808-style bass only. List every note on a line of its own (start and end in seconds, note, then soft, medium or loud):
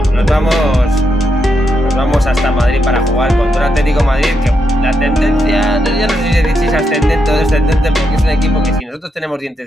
0.04 0.27 F1 loud
0.28 0.72 F1 loud
0.74 1.41 F1 loud
1.44 2.11 F1 loud
2.14 2.59 F1 loud
2.60 3.27 F1 loud
3.30 3.75 D#1 loud
3.77 3.99 D#1 loud
4.00 4.45 D#1 loud
4.46 5.13 D#1 loud
5.16 6.28 D#1 loud
6.32 6.77 D#1 loud
7.02 7.47 F1 loud
7.49 7.71 F1 loud
7.72 8.17 F1 loud
8.18 8.81 F1 loud